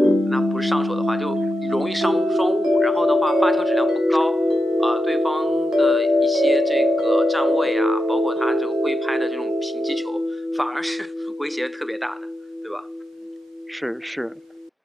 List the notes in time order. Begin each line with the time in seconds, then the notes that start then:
0.04 G3 E4
0.38 E5
0.71 E4
1.03 E5
1.37 E4
1.69 E5
2.01 E4 F#4 G4 E5
2.34 E5
2.64 E4 D5
2.95 E5
3.27 E4 C#5
3.58 E5
3.88 E4 F#4 B4
4.19 E5
4.50 E4 A4
4.80 E5
5.10 E4
5.41 E5
5.73 E4 G4 B4 D5
6.04 E5
6.35 E4 C#5
6.67 E5
6.99 E4 B4
7.33 E5
7.67 E4 A4 C5
8.00 E5
8.36 E4 G4
8.72 E5
9.09 E4
9.50 E5
9.89 E4 B4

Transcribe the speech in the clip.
那不是上手的话，就容易伤双误。然后的话，发球质量不高啊，对方的一些这个站位啊，包括他这个挥拍的这种平击球，反而是威胁特别大的，对吧？嗯，是是。